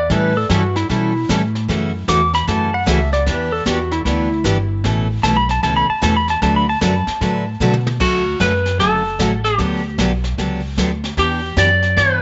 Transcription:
Already playing: D5
0.10 A2 E3 G3 C#4 E4 A4 B4, brush sweep, kick, snare
0.37 A4
0.49 G2 E3 G3 C#4 E4 F#4 A4, kick, snare, hi-hat pedal
0.76 E4, snare
0.89 B2 E3 G3 C#4 E4 A4, brush sweep, kick, snare
1.29 A2 E3 G3 C#4 E4 A4, kick, snare, hi-hat pedal
1.55 snare
1.68 F#2 C#3 E3 A3 C#4 F#4, brush sweep, kick, snare
2.08 E2 C#3 E3 A3 C#4 F#4 D6, kick, snare, hi-hat pedal
2.33 B5, snare
2.47 F#2 C#3 E3 A3 C#4 F#4 A5, brush sweep, kick, snare
2.74 F#5
2.86 C#2 C#3 E3 A3 C#4 F#4 E5, kick, snare, hi-hat pedal
3.12 D5, snare
3.26 E2 E3 B3 D4 G4 B4, brush sweep, kick, snare
3.52 A4
3.66 E2 E3 B3 D4 F#4 G4, kick, snare, hi-hat pedal
3.91 E4, snare
4.05 D2 E3 B3 D4 E4 G4, brush sweep, kick, snare
4.44 G1 E3 B3 D4 G4, kick, snare, hi-hat pedal
4.84 A1 B2 E3 A3 C#4 A4, brush sweep, kick, snare
5.23 B1 B2 E3 A3 C#4 A4 A5, kick, snare, hi-hat pedal
5.37 B5
5.49 A5, snare
5.63 C#2 B2 E3 A3 C#4 A4 A5, brush sweep, kick, snare
5.76 B5
5.89 A5, muted upright bass stroke
6.02 E2 B2 E3 A3 C#4 A4 A5, kick, snare, hi-hat pedal
6.17 B5
6.28 A5, snare
6.42 D2 D3 F#3 A3 D4 F#4 B4 A5, brush sweep, kick, snare
6.56 B5
6.69 A5
6.81 F#2 D3 F#3 A3 D4 F#4 B4, kick, snare, hi-hat pedal
7.07 muted upright bass stroke, snare
7.21 A2 D3 F#3 A3 D4 F#4 B4, brush sweep, kick, snare
7.60 B2 D3 F#3 A3 D4 F#4 B4, hi-hat pedal
7.74 high tom
7.87 high tom
8.00 D2 D3 F#3 A3 C#4 F#4, brush sweep, kick, snare, crash
8.40 F#2 D3 F#3 A3 C#4 F#4 B4, kick, snare, hi-hat pedal
8.66 snare
8.79 F#1 D3 F#3 A3 C#4 F#4 A4, brush sweep, kick, snare
9.19 A1 D3 F#3 A3 C#4 F#4, kick, snare, hi-hat pedal
9.45 G4, snare
9.58 D2 D3 F#3 B3 D4 G4, brush sweep, kick, snare
9.98 B1 D3 F#3 B3 D4 G4, kick, snare, hi-hat pedal
10.24 snare
10.38 C#2 D3 F#3 B3 D4 G4, brush sweep, kick, snare
10.77 D2 D3 F#3 B3 D4 G4, kick, snare, hi-hat pedal
11.04 snare
11.17 E2 E3 B3 D4 G4, brush sweep, kick, snare
11.56 F#2 E3 B3 D4 G4 D5, kick, snare, hi-hat pedal
11.82 snare
11.97 G2 E3 B3 D4 G4 B4, brush sweep, kick, snare

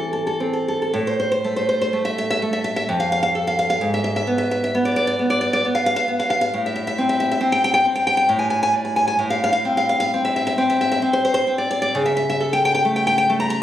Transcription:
Already playing: A2 E3 C4 A4
0.13 A4
0.27 A4
0.40 C4
0.53 A4
0.68 A4
0.82 A4
0.93 A2
1.07 C5
1.20 C5
1.32 C5
1.44 A3
1.56 C5
1.69 C5
1.81 C5
1.93 A3
2.05 E5
2.18 E5
2.30 E5
2.42 A3
2.53 E5
2.64 E5
2.76 E5
2.89 F2
3.00 F5
3.12 F5
3.23 F5
3.35 A4
3.47 F5
3.59 F5
3.70 F5
3.81 G#2
3.94 E5
4.04 E5
4.16 E5
4.27 B3
4.38 E5
4.51 E5
4.64 E5
4.75 B3
4.85 D5
4.96 D5
5.07 D5
5.19 B3
5.30 D5
5.41 D5
5.53 D5
5.65 B3
5.75 F5
5.86 F5
5.96 F5
6.08 B3
6.20 F5
6.30 F5
6.41 F5
6.54 A2
6.66 E5
6.76 E5
6.87 E5
6.98 C4
7.09 E5
7.20 E5
7.31 E5
7.41 C4
7.52 G5
7.64 G5
7.74 G5
7.85 C4
7.95 G5
8.07 G5
8.17 G5
8.29 A2
8.39 G#5
8.50 G#5
8.63 G#5
8.73 D5
8.85 G#5
8.96 G#5
9.08 G#5
9.19 A2
9.30 F5
9.44 F5
9.53 F5
9.65 C4
9.77 F5
9.89 F5
10.00 F5
10.14 C4
10.25 E5
10.36 E5
10.47 E5
10.58 C4
10.70 E5
10.81 E5
10.92 E5
11.02 C4
11.13 C5
11.25 C5
11.34 C5
11.47 C4
11.58 D5
11.71 D5
11.82 D5
11.95 C#3
12.06 E5
12.17 E5
12.30 E5
12.40 A4
12.53 G5
12.65 G5
12.75 G5
12.85 A3
12.96 G5
13.07 G5
13.18 G5
13.30 A3
13.40 A#5
13.50 A#5

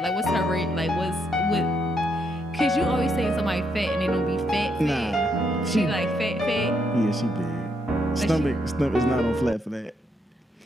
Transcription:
Already playing: B2 A#3 C#4 D#4 A#4
0.04 F#5
0.24 E2 D3 G#3 D5 A#5
0.29 F#4
0.89 G#5
1.33 F#5
1.52 E3 B3 G#4
1.97 G#5
2.59 C#5 F#5
2.80 D#2 D#3 F#3 C#4
3.23 D#5
3.87 C#5
4.06 C#3 D#3 A#3 F#4 A#4
4.49 G#5
5.13 G#4 F5
5.32 F2 D#3 G#3
5.37 B3
5.77 D#5
5.97 C#5
6.39 G#4 D5
6.56 A#2 G#3
6.64 B3 D4
7.88 D#2 D#3 F#3 C#4
8.93 C#3 D#3 A#3 F#4
9.18 A#4

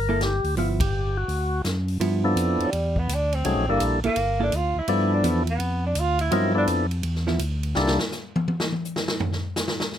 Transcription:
Already playing: G1 A#4
0.09 A#3 E4 A4
0.21 G4, snare, closed hi-hat
0.44 D2, open hi-hat
0.56 G1 F3 B3 E4 F4, open hi-hat
0.80 G4, kick, ride
1.17 F#4
1.28 D2, open hi-hat
1.64 F#2, snare, closed hi-hat
1.88 open hi-hat
2.00 G2 F3 B3 E4, ride
2.24 F3 B3 D4 E4 A4
2.36 F2, hi-hat pedal, ride
2.60 F2 G3, ride
2.72 E2, ride
2.96 B3, kick
3.09 D2, hi-hat pedal, ride
3.14 D4
3.33 C4, ride
3.45 C2 F#3 A3 C#4 D#4 G#4, ride
3.56 A#1
3.69 G1 G3 A#3 D4 E4 A4
3.80 A#1, hi-hat pedal, ride
4.04 A#1 A#3 E4 A4, ride
4.16 G1, ride
4.40 A#3 D4 E4 A4
4.52 D2 F4, hi-hat pedal, ride
4.75 D2 E4
4.88 G2 F3 B3 D4 E4 A4, ride
5.14 D4
5.23 E2 F3 B3 E4, hi-hat pedal, ride
5.47 B3, ride
5.59 F2, ride
5.86 D4
5.95 D2, hi-hat pedal, ride
6.00 F4
6.19 E4, ride
6.31 G2 F3 F#3 B3 C4 D#4 E4 F4 A#4, ride
6.54 F3 B3 D4 E4 A4
6.67 F2, hi-hat pedal, ride
6.91 ride
7.03 E2, ride
7.15 snare
7.27 F3 B3 E4, snare
7.39 D2, hi-hat pedal, ride
7.63 ride
7.75 C2 G3 A#3 D4 E4 A4, snare
7.87 snare
7.99 snare
8.12 snare, hi-hat pedal
8.36 high tom
8.48 high tom
8.60 snare
8.72 high tom
8.85 hi-hat pedal
8.96 snare
9.08 snare
9.20 floor tom
9.32 snare
9.56 snare, hi-hat pedal
9.68 snare
9.80 snare
9.92 snare

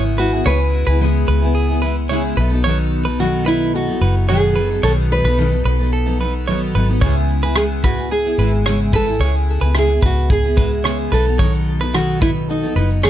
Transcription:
Already playing: G#1 C#3 G#3 B3 E4 G#4
0.18 G#3 B3 E4 F#4 G#4 B4
0.32 B3 E4 G#4
0.45 C#2 C#3 G#3 B3 E4 G#4 B4 C#5
0.87 C#2 B3 E4 G#4 B4
1.01 C#3 G#3 B3 E4 G#4
1.28 C#2 B4
1.41 B3 E4 G#4
1.55 G#4
1.68 B3 E4 G#4
1.82 G#3 B3 E4 G#4 B4
2.09 C#3 G#3 B3 E4 G#4 C#5
2.36 B1 F#3 B3 D#4 A4 B4
2.50 F#3 B3 D#4 A4
2.64 B2 D#3 F#3 B3 D#4 A4 C#5
3.05 F#3 B3 D#4 A4 B4
3.19 B2 D#3 F#3 B3 D#4 F#4 A4
3.46 E4 B4
3.74 F#4 A4
3.87 F#3 B3 D#4 A4
4.01 F#1 F#3 B3 D#4 A4 B4
4.28 B2 D#3 F#3 B3 D#4 G#4 A4 C#5
4.55 F#3 B3 D#4 A4 B4
4.69 F#3 B3 D#4 A4
4.83 B1 B2 D#3 F#3 B3 D#4 A4 C#5
5.12 B4
5.24 B1 F#3 B3 D#4 A4 B4
5.38 B2 D#3 F#3 B3 D#4 A4
5.51 F#3 B3 D#4 A4
5.65 B1 B4
5.78 F#3 B3 D#4 A4
5.93 A4
6.06 F#3 B3 D#4 A4
6.20 F#3 B3 D#4 A4 B4
6.48 B2 D#3 F#3 B3 D#4 A4 C#5
6.74 G#1 F#3 B3 D#4 A4 B4
6.88 F#3 B3 D#4 A4
7.01 C#2 C#3 G#3 B3 E4 G#4 C#5, kick, shaker
7.15 shaker
7.29 shaker
7.42 B3 E4 G#4 B4, shaker
7.56 C#3 G#3 B3 E4 G#4, cross-stick, shaker
7.70 shaker
7.84 F#4 B4, kick
7.97 B3 E4 G#4, shaker
8.11 G#4, shaker
8.24 B3 E4 G#4, shaker
8.38 G#1 G#3 B3 E4 G#4 B4, shaker
8.53 shaker
8.65 C#3 G#3 B3 E4 G#4 C#5, cross-stick, shaker
8.80 shaker
8.92 G#3 B3 E4 G#4 A4 B4, kick
9.06 B3 E4 G#4, shaker
9.19 C#2 C#3 G#3 B3 E4 G#4 C#5, shaker
9.35 shaker
9.61 C#2 B3 E4 G#4 B4, shaker
9.74 C#3 G#3 B3 E4 G#4, cross-stick, shaker
9.79 G#4
9.88 B3 E4 G#4, shaker
10.02 C#2 F#4 B4, kick
10.17 shaker
10.30 G#4, kick, shaker
10.43 B3 E4 G#4, shaker
10.56 G#3 B3 E4 G#4 B4, kick
10.72 shaker
10.84 C#3 G#3 B3 E4 G#4 C#5, cross-stick, shaker
10.99 shaker
11.11 B1 F#3 B3 D#4 A4 B4, cross-stick
11.25 F#3 B3 D#4 A4, shaker
11.39 B2 D#3 F#3 B3 D#4 A4 C#5, kick, shaker
11.54 shaker
11.80 F#3 B3 D#4 A4 B4, shaker
11.93 B2 D#3 F#3 B3 D#4 F#4 A4, cross-stick, shaker
12.09 shaker
12.22 E4 B4, kick
12.36 shaker
12.49 D#4 A4, shaker
12.62 F#3 B3 D#4 A4, shaker
12.76 F#1 F#3 B3 D#4 A4 B4, shaker
12.90 shaker
13.03 B2 D#3 F#3 B3 D#4 G#4 A4 C#5, cross-stick, shaker

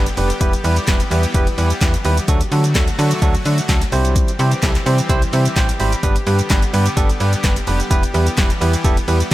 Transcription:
Already playing: D3 G3 B3 G4
0.06 closed hi-hat, shaker
0.17 F1 G3 B3 D4 G4 B4, open hi-hat, shaker
0.30 closed hi-hat, shaker
0.41 E1 E3 G3 B3 E4 G4 B4, kick, closed hi-hat, shaker
0.53 closed hi-hat, shaker
0.64 E2 G3 B3 E4 G4 B4, open hi-hat, shaker
0.76 closed hi-hat, shaker
0.87 E1 G3 B3 E4 G4 B4, kick, snare, clap, closed hi-hat, shaker
1.00 closed hi-hat, shaker
1.11 E2 G3 B3 E4 G4 B4, open hi-hat, shaker
1.23 closed hi-hat, shaker
1.34 E1 G3 B3 E4 G4 B4, kick, closed hi-hat, shaker
1.47 closed hi-hat, shaker
1.58 E2 G3 B3 E4 G4 B4, open hi-hat, shaker
1.70 closed hi-hat, shaker
1.81 E2 G3 B3 E4 G4 B4, kick, snare, clap, closed hi-hat, shaker
1.94 closed hi-hat, shaker
2.05 D#2 G3 B3 E4 G4 B4, open hi-hat, shaker
2.17 closed hi-hat, shaker
2.28 D2 D3 F#3 A3 D4 F#4 A4, kick, closed hi-hat, shaker
2.41 closed hi-hat, shaker
2.52 D3 F#3 A3 D4 F#4 A4, open hi-hat, shaker
2.64 closed hi-hat, shaker
2.75 D2 F#3 A3 D4 F#4 A4, kick, snare, clap, closed hi-hat, shaker
2.88 closed hi-hat, shaker
2.98 D3 F#3 A3 D4 F#4 A4, open hi-hat, shaker
3.11 closed hi-hat, shaker
3.22 D2 F#3 A3 D4 F#4 A4, kick, closed hi-hat, shaker
3.35 closed hi-hat, shaker
3.45 D3 F#3 A3 D4 F#4 A4, open hi-hat, shaker
3.58 closed hi-hat, shaker
3.69 C#2 F#3 A3 D4 F#4 A4, kick, snare, clap, closed hi-hat, shaker
3.81 closed hi-hat, shaker
3.92 C2 E3 G3 C4 E4 G4 C5, open hi-hat, shaker
4.05 closed hi-hat, shaker
4.16 kick, closed hi-hat, shaker
4.28 closed hi-hat, shaker
4.39 C3 G3 C4 E4 G4 C5, open hi-hat, shaker
4.51 closed hi-hat, shaker
4.62 C2 G3 C4 E4 G4 A4, kick, snare, clap, closed hi-hat, shaker
4.75 clap, closed hi-hat, shaker
4.86 C3 G3 C4 E4 G4 C5, open hi-hat, shaker
4.98 closed hi-hat, shaker
5.09 C2 G3 C4 E4 G4 C5, kick, closed hi-hat, shaker
5.22 closed hi-hat, shaker
5.33 C3 G3 C4 E4 G4 C5 E5, open hi-hat, shaker
5.45 closed hi-hat, shaker
5.56 A1 G3 C4 E4 G4 C5 G5, kick, snare, clap, closed hi-hat, shaker
5.69 closed hi-hat, shaker
5.80 G#1 G3 C4 E4 G4 C5 B5, open hi-hat, shaker
5.92 closed hi-hat, shaker
6.03 G1 D3 G3 B3 D4 G4 B4, kick, closed hi-hat, shaker
6.16 closed hi-hat, shaker
6.27 G2 G3 B3 D4 G4 B4, open hi-hat, shaker
6.39 closed hi-hat, shaker
6.50 G1 G3 B3 D4 G4 B4, kick, snare, clap, closed hi-hat, shaker
6.62 closed hi-hat, shaker
6.73 G2 G3 B3 D4 G4 B4, open hi-hat, shaker
6.86 closed hi-hat, shaker
6.97 G1 G3 B3 D4 G4 A4, kick, closed hi-hat, shaker
7.09 closed hi-hat, shaker
7.20 G2 G3 B3 D4 G4 B4, open hi-hat, shaker
7.33 closed hi-hat, shaker
7.43 F#1 G3 B3 D4 G4 B4, kick, snare, clap, closed hi-hat, shaker
7.56 closed hi-hat, shaker
7.67 F1 G3 B3 D4 G4 B4, open hi-hat, shaker
7.80 closed hi-hat, shaker
7.90 E1 E3 G3 B3 E4 G4 B4, kick, closed hi-hat, shaker
8.03 closed hi-hat, shaker
8.14 E2 G3 B3 E4 G4 B4, open hi-hat, shaker
8.27 closed hi-hat, shaker
8.37 E1 G3 B3 E4 G4 B4, kick, snare, clap, closed hi-hat, shaker
8.50 closed hi-hat, shaker
8.61 E2 G3 B3 E4 G4 B4, open hi-hat, shaker
8.73 closed hi-hat, shaker
8.84 E1 G3 B3 E4 G4 A4, kick, closed hi-hat, shaker
8.97 closed hi-hat, shaker
9.08 E2 G3 B3 E4 G4 B4, open hi-hat, shaker
9.20 closed hi-hat, shaker

